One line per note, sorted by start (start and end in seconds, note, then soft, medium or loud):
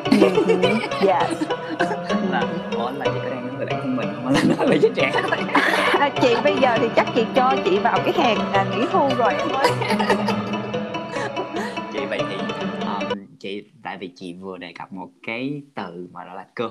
0.00 0.60 D4 soft
0.06 0.48 D3 medium
0.06 0.21 F#4 medium
0.21 0.36 G4 medium
0.35 0.64 A4 medium
0.63 1.05 C#3 medium
0.63 0.88 B4 medium
0.92 1.21 C#5 medium
1.20 1.63 E3 medium
1.20 1.50 E5 medium
1.51 2.11 B4 medium
1.80 2.09 F3 medium
2.10 2.40 G#3 medium
2.10 2.41 C#5 medium
2.42 2.87 F#3 soft
2.42 2.73 B4 medium
2.72 3.05 A#4 medium
3.05 3.52 B2 medium
3.05 4.95 D4 soft
3.05 4.43 B4 medium
3.71 4.01 C#3 soft
4.03 4.34 D3 soft
4.35 4.66 E3 medium
4.68 4.97 F#3 soft
5.00 5.19 D3 medium
5.00 5.14 D5 medium
5.14 5.29 B4 medium
5.18 5.39 F#4 soft
5.28 5.79 A4 medium
5.38 5.59 F#3 soft
5.58 5.79 F#4 soft
5.78 5.99 D4 soft
5.87 6.17 B4 medium
5.97 6.17 F#4 soft
6.17 6.36 C#3 medium
6.17 6.32 A4 medium
6.32 6.47 F#4 medium
6.37 6.56 A3 soft
6.47 6.62 G4 medium
6.57 6.71 A3 soft
6.57 6.61 E4 soft
6.62 6.77 E4 medium
6.76 6.96 D3 medium
6.76 7.02 F#4 medium
6.97 7.17 A3 soft
7.07 7.36 E4 medium
7.17 7.37 F#3 soft
7.36 7.56 A3 soft
7.36 7.50 F#4 medium
7.51 7.65 G4 medium
7.57 7.76 D4 soft
7.66 7.90 A4 medium
7.76 7.95 A3 soft
7.96 8.14 C#3 medium
7.96 8.24 B4 medium
8.15 8.35 A3 soft
8.25 8.38 C#5 medium
8.36 8.49 A3 soft
8.36 8.49 E4 medium
8.36 8.53 E5 medium
8.55 8.72 B2 medium
8.55 8.83 D5 medium
8.73 8.93 F#4 medium
8.82 9.11 E5 medium
8.91 9.11 F#3 soft
9.10 9.31 F#4 soft
9.10 9.25 D5 medium
9.25 9.40 B4 medium
9.30 9.51 D4 medium
9.39 9.54 C#5 medium
9.50 9.69 F#4 soft
9.54 9.69 A4 medium
9.68 9.89 B2 medium
9.68 9.99 B4 medium
9.89 10.10 G#3 soft
9.99 10.27 G#4 medium
10.10 10.26 G#3 soft
10.10 10.26 D4 soft
10.30 10.51 A2 medium
10.30 11.37 A4 medium
10.53 10.75 E4 soft
10.74 10.96 E3 soft
10.94 11.16 E4 soft
11.16 11.37 C#4 soft
11.37 11.58 E4 soft
11.56 11.78 A3 soft
11.77 11.99 E4 soft
11.98 12.18 C#4 soft
12.19 12.39 D3 medium
12.19 12.49 D5 medium
12.39 12.60 A3 soft
12.49 13.10 A4 medium
12.61 12.81 F#3 soft
12.81 13.02 A3 soft
13.01 13.14 D4 soft
13.11 13.14 B4 medium